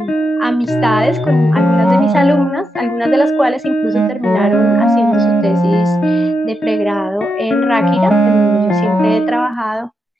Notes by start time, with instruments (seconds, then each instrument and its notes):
0.08 clean electric guitar D#4
0.67 bass clarinet B2, clean electric guitar D#4
1.25 bass clarinet D#3, clean electric guitar F#4
1.55 bass clarinet F3, clean electric guitar C#4
1.85 bass clarinet F#3
2.00 bass clarinet G#3
2.14 bass clarinet F3, clean electric guitar C#4
2.75 clean electric guitar F4
3.05 clean electric guitar D#4
3.64 clean electric guitar D#4
3.94 bass clarinet G#3
4.23 bass clarinet F#3, clean electric guitar F#4
4.38 bass clarinet G#3
4.53 clean electric guitar C#4
4.82 bass clarinet A#3
5.12 bass clarinet G#3, clean electric guitar C#4
5.42 bass clarinet F3
5.73 clean electric guitar F4
6.03 clean electric guitar D#4
6.62 clean electric guitar D#4
7.21 clean electric guitar F#4
7.51 clean electric guitar C#4
7.81 bass clarinet F3
7.96 bass clarinet F#3
8.10 bass clarinet G#3, clean electric guitar C#4
8.70 bass clarinet F3, clean electric guitar F4
8.85 bass clarinet F#3
8.99 clean electric guitar D#4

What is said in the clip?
amistades con algunas de mis alumnas, algunas de las cuales incluso terminaron haciendo su tesis de pregrado en Ráquira, en donde yo siempre he trabajado